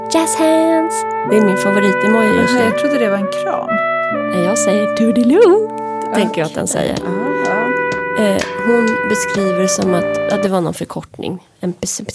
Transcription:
0.00 1.21 A2 medium
0.00 1.21 A3 medium
0.00 1.22 G4 soft
0.00 1.30 A4 medium
0.00 1.23 D5 medium
1.24 4.06 D3 medium
1.24 4.07 B3 medium
1.24 4.08 F#4 medium
1.29 2.73 B4 loud
1.29 4.09 D5 medium
2.72 3.17 D5 loud
3.19 3.62 D5 medium
3.67 4.16 E5 loud
4.10 6.92 B2 medium
4.10 6.93 A3 medium
4.10 6.94 D4 medium
4.14 4.19 C5 soft
4.14 5.29 D5 loud
4.21 6.98 D5 medium
5.56 6.46 A4 medium
6.96 7.94 E1 medium
6.96 9.78 E3 medium
6.96 9.79 D4 soft
6.96 9.80 F#4 soft
6.96 8.37 B4 loud
6.96 kick medium
6.96 closed hi-hat medium
7.01 9.80 G4 medium
7.45 closed hi-hat soft
7.92 9.31 F#1 medium
7.92 kick medium
7.92 closed hi-hat soft
8.39 9.32 B4 medium
8.39 finger snap loud
8.39 closed hi-hat medium
8.88 closed hi-hat soft
9.34 9.84 E1 medium
9.34 9.73 D5 loud
9.34 kick medium
9.34 closed hi-hat soft
9.77 9.85 C#5 medium
9.81 10.46 A1 medium
9.81 10.46 A2 medium
9.81 10.46 A3 soft
9.81 10.46 D4 medium
9.81 10.46 D5 loud
9.81 kick medium
9.81 closed hi-hat medium
9.87 10.46 G4 medium
10.30 closed hi-hat soft

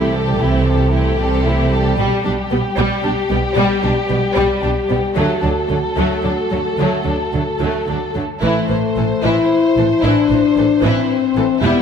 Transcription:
0.00 0.31 C2 medium
0.00 0.30 C3 soft
0.00 1.94 E3 soft
0.00 0.12 A3 soft
0.00 0.12 E4 soft
0.00 0.12 G4 soft
0.00 1.98 A4 soft
0.14 0.40 G3 soft
0.14 0.41 G4 soft
0.14 0.40 A4 soft
0.40 1.10 C2 soft
0.40 1.10 C3 medium
0.40 0.67 A3 soft
0.40 0.67 E4 soft
0.40 0.67 G4 soft
0.66 0.93 G3 soft
0.66 0.93 G4 soft
0.66 0.92 A4 soft
0.93 1.18 A3 soft
0.93 1.18 E4 soft
0.93 1.17 G4 soft
1.19 1.89 C2 medium
1.19 1.89 C3 medium
1.19 1.46 G3 soft
1.19 1.46 G4 soft
1.19 1.46 A4 soft
1.45 1.73 A3 soft
1.45 1.72 E4 soft
1.45 1.72 G4 soft
1.72 1.97 G3 soft
1.72 1.99 G4 soft
1.72 1.99 A4 soft
1.98 2.06 B1 medium
1.98 2.06 B2 medium
1.98 2.23 G3 medium
1.98 5.17 G3 medium
1.98 2.23 G3 medium
1.98 5.13 G4 medium
1.98 5.14 G4 medium
2.25 2.33 B1 soft
2.25 2.33 B2 soft
2.25 2.34 G3 soft
2.25 2.33 D4 soft
2.51 2.59 B1 soft
2.51 2.59 B2 soft
2.51 2.59 G3 soft
2.51 2.60 B3 soft
2.77 2.86 B1 medium
2.77 2.85 B2 medium
2.77 3.02 G3 medium
2.77 3.03 G3 medium
3.04 3.12 B1 soft
3.04 3.12 B2 soft
3.04 3.12 G3 soft
3.04 3.12 D4 medium
3.30 3.38 B1 soft
3.30 3.38 B2 soft
3.30 3.38 G3 medium
3.30 3.39 B3 soft
3.56 3.64 B1 medium
3.56 3.65 B2 medium
3.56 3.81 G3 medium
3.56 3.82 G3 medium
3.84 3.92 B1 soft
3.84 3.92 B2 soft
3.84 3.92 G3 soft
3.84 3.92 D4 soft
4.09 4.19 B1 soft
4.09 4.17 B2 soft
4.09 4.18 G3 soft
4.09 4.17 B3 soft
4.35 4.44 B1 medium
4.35 4.44 B2 medium
4.35 4.61 G3 medium
4.35 4.62 G3 medium
4.62 4.71 B1 soft
4.62 4.72 B2 soft
4.62 4.71 G3 soft
4.62 4.70 D4 soft
4.89 4.98 B1 soft
4.89 4.98 B2 soft
4.89 4.98 G3 soft
4.89 4.97 B3 soft
5.16 5.24 D2 medium
5.16 5.24 D3 medium
5.16 5.41 F#3 medium
5.16 5.41 A3 medium
5.16 8.11 A3 medium
5.16 8.15 F#4 medium
5.16 8.17 A4 soft
5.42 5.52 D2 soft
5.42 5.51 D3 soft
5.42 5.52 F#3 soft
5.42 5.50 D4 soft
5.70 5.78 D2 soft
5.70 5.78 D3 soft
5.70 5.79 F#3 soft
5.70 5.78 A3 soft
5.97 6.05 D2 medium
5.97 6.06 D3 medium
5.97 6.22 F#3 medium
5.97 6.23 A3 soft
6.24 6.32 D2 soft
6.24 6.33 D3 soft
6.24 6.32 F#3 soft
6.24 6.33 D4 soft
6.51 6.59 D2 soft
6.51 6.60 D3 soft
6.51 6.59 F#3 soft
6.51 6.61 A3 soft
6.78 6.87 D2 soft
6.78 6.86 D3 soft
6.78 7.04 F#3 soft
6.78 7.05 A3 soft
7.05 7.14 D2 soft
7.05 7.13 D3 soft
7.05 7.13 F#3 soft
7.05 7.16 D4 soft
7.33 7.41 D2 soft
7.33 7.41 D3 soft
7.33 7.41 F#3 soft
7.33 7.42 A3 soft
7.60 7.69 D2 soft
7.60 7.68 D3 soft
7.60 7.85 F#3 soft
7.60 7.87 A3 soft
7.87 7.97 D2 soft
7.87 7.95 D3 soft
7.87 7.96 F#3 soft
7.87 7.97 D4 soft
8.15 8.24 D2 soft
8.15 8.23 D3 soft
8.15 8.23 F#3 soft
8.15 8.25 A3 soft
8.42 8.51 A1 soft
8.42 8.50 A2 medium
8.42 8.67 E3 medium
8.42 9.20 A3 medium
8.42 8.68 E4 soft
8.42 11.59 C5 soft
8.69 8.78 A1 soft
8.69 8.77 A2 soft
8.69 8.77 E3 soft
8.69 8.79 C5 soft
8.96 9.05 A1 soft
8.96 9.05 A2 soft
8.96 9.04 E3 soft
8.96 9.06 A4 soft
9.23 9.32 A1 medium
9.23 9.32 A2 medium
9.23 9.49 E3 soft
9.23 10.02 E4 medium
9.23 9.49 E4 soft
9.77 9.86 A1 soft
9.77 9.87 A2 soft
9.77 9.86 E3 soft
9.77 9.85 A4 soft
10.04 10.13 A1 medium
10.04 10.12 A2 medium
10.04 10.29 E3 soft
10.04 10.83 D4 medium
10.04 10.28 E4 medium
10.30 10.38 A1 soft
10.30 10.38 A2 soft
10.30 10.39 E3 soft
10.30 10.39 C5 soft
10.57 10.65 A1 soft
10.57 10.65 A2 soft
10.57 10.65 E3 soft
10.57 10.66 A4 soft
10.83 10.91 A1 medium
10.83 10.91 A2 medium
10.83 11.08 E3 medium
10.83 11.62 C4 medium
10.83 11.08 E4 medium
11.36 11.44 A1 soft
11.36 11.45 A2 soft
11.36 11.44 E3 medium
11.36 11.45 A4 soft
11.62 11.71 E1 medium
11.62 11.71 E2 medium
11.62 11.81 G3 medium
11.62 11.81 B3 medium
11.62 11.81 E4 medium
11.62 11.81 E5 medium

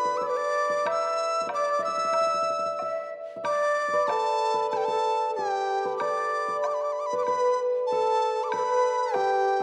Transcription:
0.00 0.49 D4 medium
0.00 1.46 G4 medium
0.00 1.73 A4 medium
0.00 0.25 B4 medium
0.00 0.21 D5 medium
0.00 0.19 B5 medium
0.05 2.78 B4 medium
0.17 0.69 D5 medium
0.17 0.28 E6 medium
0.23 0.31 D5 medium
0.23 0.88 D6 medium
0.30 0.39 B4 medium
0.37 0.89 D5 medium
0.70 1.46 D5 medium
0.85 1.41 E5 medium
0.85 1.50 E5 medium
0.85 high woodblock medium
0.91 1.48 E6 loud
1.41 1.78 E5 medium
1.47 3.43 D5 medium
1.47 high woodblock medium
1.47 low woodblock soft
1.52 1.85 D5 medium
1.52 1.82 D6 medium
1.79 1.87 E5 medium
1.83 2.52 E5 medium
1.83 3.09 E6 loud
1.88 1.97 E5 soft
1.97 2.04 E5 medium
2.04 2.12 E5 medium
2.12 2.21 E5 medium
2.12 high woodblock soft
2.21 2.26 E5 soft
2.27 2.34 E5 soft
2.34 2.42 E5 soft
2.42 2.50 E5 medium
2.50 2.59 E5 soft
2.59 2.65 E5 medium
2.66 2.82 E5 medium
2.79 3.10 E5 medium
2.79 3.36 E5 medium
2.79 low woodblock soft
3.36 5.66 E5 medium
3.44 3.88 D5 medium
3.44 4.12 D5 medium
3.44 4.09 D6 medium
3.44 high woodblock medium
3.88 6.01 D5 soft
3.93 4.53 B4 medium
4.07 4.72 A4 medium
4.07 4.74 A4 medium
4.07 4.70 A5 medium
4.07 high woodblock soft
4.07 low woodblock soft
4.54 5.85 B4 medium
4.71 4.87 A4 medium
4.71 4.78 A5 medium
4.71 high woodblock soft
4.76 4.87 A4 medium
4.76 4.86 G5 medium
4.85 7.80 A4 medium
4.85 5.34 A5 medium
4.89 5.31 A4 medium
5.31 5.38 A4 medium
5.35 6.02 G4 medium
5.35 8.52 G4 medium
5.35 5.95 G5 medium
5.85 7.12 B4 medium
5.97 6.64 D5 medium
5.97 6.58 D6 medium
5.97 high woodblock medium
6.01 6.48 D5 medium
6.48 8.94 D5 medium
6.62 6.68 B5 medium
6.62 high woodblock soft
6.62 low woodblock soft
6.67 6.76 D6 medium
6.74 6.83 B5 medium
6.82 6.94 D6 medium
6.92 7.01 B5 medium
7.00 7.08 D6 medium
7.06 7.17 B5 medium
7.12 7.26 B4 medium
7.12 7.27 B4 medium
7.18 7.25 D6 medium
7.23 7.61 B4 medium
7.23 7.61 B5 medium
7.23 high woodblock soft
7.28 8.53 B4 medium
7.87 8.48 A4 medium
7.87 8.45 A5 medium
7.92 9.60 A4 medium
8.44 8.51 D6 medium
8.49 8.60 B4 medium
8.49 9.15 B5 medium
8.49 high woodblock medium
8.53 9.63 B4 medium
8.59 8.65 A4 medium
8.64 9.16 B4 medium
9.13 9.63 G4 medium
9.13 9.63 G5 medium
9.13 high woodblock soft
9.13 low woodblock soft

